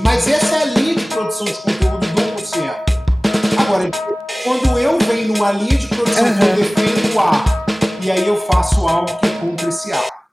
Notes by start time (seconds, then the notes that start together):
0.05 kick, closed hi-hat, tabla na
0.26 snare
0.40 snare, closed hi-hat, tabla na
0.60 closed hi-hat, tabla na
0.76 snare, closed hi-hat, tabla na
0.97 snare
1.10 closed hi-hat, tabla na
1.31 tabla na
1.46 closed hi-hat, tabla na
1.67 snare
1.81 kick, closed hi-hat, tabla na
2.02 snare, tabla na
2.17 snare, closed hi-hat, tabla na
2.36 closed hi-hat, tabla na
2.52 closed hi-hat, tabla na
2.72 tabla na
2.87 kick, closed hi-hat, tabla na
3.08 kick
3.24 snare, closed hi-hat, tabla na
3.34 snare, closed hi-hat
3.43 snare, closed hi-hat, tabla na
3.51 snare, closed hi-hat
3.58 snare, closed hi-hat, tabla na
3.93 closed hi-hat, tabla na
4.13 tabla na
4.29 open hi-hat, tabla na
4.63 kick, closed hi-hat, tabla na
4.84 tabla na
4.98 snare, closed hi-hat, tabla na
5.18 tabla na
5.34 closed hi-hat, tabla na
5.54 tabla na
5.70 kick, closed hi-hat, tabla na
5.91 snare
6.05 snare, closed hi-hat, tabla na
6.25 closed hi-hat, tabla na
6.40 snare, closed hi-hat, tabla na
6.61 snare
6.75 snare, closed hi-hat, tabla na
6.86 snare, closed hi-hat
6.95 snare, closed hi-hat, tabla na
7.04 snare, closed hi-hat
7.11 closed hi-hat, tabla na
7.32 snare
7.46 kick, closed hi-hat, tabla na
7.66 snare, tabla na
7.81 snare, closed hi-hat, tabla na
8.00 closed hi-hat, tabla na
8.16 closed hi-hat, tabla na
8.36 tabla na
8.52 kick, closed hi-hat, tabla na
8.72 kick, tabla na
8.87 closed hi-hat, tabla na
9.07 closed hi-hat, tabla na
9.23 snare, closed hi-hat, tabla na
9.58 closed hi-hat, tabla na
9.79 tabla na
9.93 open hi-hat, tabla na